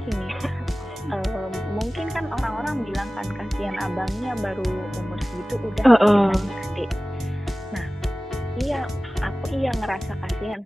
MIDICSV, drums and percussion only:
0, 0, Header, 1, 2, 480
1, 0, Start_track
1, 0, Key_signature, 3, "minor"
1, 0, Tempo, 566038
1, 98, Time_signature, 4, 2, 24, 8
1, 8933, End_track
2, 0, Start_track
2, 0, Title_t, "Drums"
2, 99, Note_on_c, 9, 36, 98
2, 103, Note_on_c, 9, 42, 78
2, 184, Note_off_c, 9, 36, 0
2, 188, Note_off_c, 9, 42, 0
2, 342, Note_on_c, 9, 42, 58
2, 427, Note_off_c, 9, 42, 0
2, 578, Note_on_c, 9, 36, 88
2, 583, Note_on_c, 9, 38, 94
2, 583, Note_on_c, 9, 42, 72
2, 663, Note_off_c, 9, 36, 0
2, 668, Note_off_c, 9, 38, 0
2, 668, Note_off_c, 9, 42, 0
2, 816, Note_on_c, 9, 42, 63
2, 900, Note_off_c, 9, 42, 0
2, 1054, Note_on_c, 9, 42, 73
2, 1057, Note_on_c, 9, 36, 105
2, 1138, Note_off_c, 9, 42, 0
2, 1142, Note_off_c, 9, 36, 0
2, 1303, Note_on_c, 9, 42, 63
2, 1388, Note_off_c, 9, 42, 0
2, 1537, Note_on_c, 9, 36, 94
2, 1537, Note_on_c, 9, 42, 79
2, 1538, Note_on_c, 9, 38, 92
2, 1622, Note_off_c, 9, 36, 0
2, 1622, Note_off_c, 9, 42, 0
2, 1623, Note_off_c, 9, 38, 0
2, 1781, Note_on_c, 9, 42, 61
2, 1866, Note_off_c, 9, 42, 0
2, 2020, Note_on_c, 9, 36, 97
2, 2023, Note_on_c, 9, 42, 83
2, 2105, Note_off_c, 9, 36, 0
2, 2108, Note_off_c, 9, 42, 0
2, 2264, Note_on_c, 9, 42, 60
2, 2349, Note_off_c, 9, 42, 0
2, 2501, Note_on_c, 9, 36, 89
2, 2508, Note_on_c, 9, 38, 98
2, 2508, Note_on_c, 9, 42, 80
2, 2586, Note_off_c, 9, 36, 0
2, 2592, Note_off_c, 9, 38, 0
2, 2593, Note_off_c, 9, 42, 0
2, 2743, Note_on_c, 9, 42, 63
2, 2827, Note_off_c, 9, 42, 0
2, 2978, Note_on_c, 9, 42, 82
2, 2979, Note_on_c, 9, 36, 104
2, 3063, Note_off_c, 9, 42, 0
2, 3064, Note_off_c, 9, 36, 0
2, 3227, Note_on_c, 9, 42, 65
2, 3312, Note_off_c, 9, 42, 0
2, 3459, Note_on_c, 9, 36, 97
2, 3463, Note_on_c, 9, 42, 72
2, 3464, Note_on_c, 9, 38, 88
2, 3544, Note_off_c, 9, 36, 0
2, 3548, Note_off_c, 9, 42, 0
2, 3549, Note_off_c, 9, 38, 0
2, 3708, Note_on_c, 9, 42, 60
2, 3793, Note_off_c, 9, 42, 0
2, 3941, Note_on_c, 9, 36, 99
2, 3944, Note_on_c, 9, 42, 80
2, 4026, Note_off_c, 9, 36, 0
2, 4029, Note_off_c, 9, 42, 0
2, 4185, Note_on_c, 9, 42, 64
2, 4270, Note_off_c, 9, 42, 0
2, 4421, Note_on_c, 9, 36, 86
2, 4428, Note_on_c, 9, 38, 92
2, 4428, Note_on_c, 9, 42, 80
2, 4506, Note_off_c, 9, 36, 0
2, 4513, Note_off_c, 9, 38, 0
2, 4513, Note_off_c, 9, 42, 0
2, 4662, Note_on_c, 9, 42, 64
2, 4747, Note_off_c, 9, 42, 0
2, 4899, Note_on_c, 9, 36, 100
2, 4899, Note_on_c, 9, 42, 77
2, 4983, Note_off_c, 9, 36, 0
2, 4984, Note_off_c, 9, 42, 0
2, 5148, Note_on_c, 9, 42, 65
2, 5233, Note_off_c, 9, 42, 0
2, 5378, Note_on_c, 9, 36, 100
2, 5381, Note_on_c, 9, 42, 70
2, 5383, Note_on_c, 9, 38, 95
2, 5463, Note_off_c, 9, 36, 0
2, 5466, Note_off_c, 9, 42, 0
2, 5468, Note_off_c, 9, 38, 0
2, 5623, Note_on_c, 9, 42, 67
2, 5708, Note_off_c, 9, 42, 0
2, 5861, Note_on_c, 9, 36, 95
2, 5864, Note_on_c, 9, 42, 83
2, 5946, Note_off_c, 9, 36, 0
2, 5949, Note_off_c, 9, 42, 0
2, 6107, Note_on_c, 9, 42, 61
2, 6192, Note_off_c, 9, 42, 0
2, 6340, Note_on_c, 9, 36, 84
2, 6343, Note_on_c, 9, 38, 95
2, 6343, Note_on_c, 9, 42, 74
2, 6425, Note_off_c, 9, 36, 0
2, 6428, Note_off_c, 9, 38, 0
2, 6428, Note_off_c, 9, 42, 0
2, 6583, Note_on_c, 9, 42, 67
2, 6584, Note_on_c, 9, 43, 58
2, 6667, Note_off_c, 9, 42, 0
2, 6669, Note_off_c, 9, 43, 0
2, 6816, Note_on_c, 9, 42, 74
2, 6819, Note_on_c, 9, 36, 103
2, 6901, Note_off_c, 9, 42, 0
2, 6903, Note_off_c, 9, 36, 0
2, 7062, Note_on_c, 9, 43, 58
2, 7064, Note_on_c, 9, 42, 66
2, 7146, Note_off_c, 9, 43, 0
2, 7149, Note_off_c, 9, 42, 0
2, 7298, Note_on_c, 9, 36, 102
2, 7302, Note_on_c, 9, 42, 75
2, 7303, Note_on_c, 9, 38, 97
2, 7383, Note_off_c, 9, 36, 0
2, 7387, Note_off_c, 9, 42, 0
2, 7388, Note_off_c, 9, 38, 0
2, 7540, Note_on_c, 9, 43, 59
2, 7542, Note_on_c, 9, 42, 63
2, 7624, Note_off_c, 9, 43, 0
2, 7627, Note_off_c, 9, 42, 0
2, 7776, Note_on_c, 9, 42, 78
2, 7779, Note_on_c, 9, 36, 94
2, 7860, Note_off_c, 9, 42, 0
2, 7863, Note_off_c, 9, 36, 0
2, 8015, Note_on_c, 9, 43, 50
2, 8016, Note_on_c, 9, 42, 61
2, 8099, Note_off_c, 9, 43, 0
2, 8101, Note_off_c, 9, 42, 0
2, 8255, Note_on_c, 9, 38, 99
2, 8255, Note_on_c, 9, 42, 74
2, 8256, Note_on_c, 9, 36, 92
2, 8339, Note_off_c, 9, 38, 0
2, 8339, Note_off_c, 9, 42, 0
2, 8340, Note_off_c, 9, 36, 0
2, 8491, Note_on_c, 9, 42, 64
2, 8492, Note_on_c, 9, 43, 56
2, 8576, Note_off_c, 9, 42, 0
2, 8577, Note_off_c, 9, 43, 0
2, 8728, Note_on_c, 9, 42, 79
2, 8733, Note_on_c, 9, 36, 103
2, 8813, Note_off_c, 9, 42, 0
2, 8818, Note_off_c, 9, 36, 0
2, 8933, End_track
0, 0, End_of_file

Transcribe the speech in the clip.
gini em, mungkin kan orang-orang bilang kan kasihan abangnya baru umur segitu udah Heeh. dikasih adik nah iya aku iya ngerasa kasihan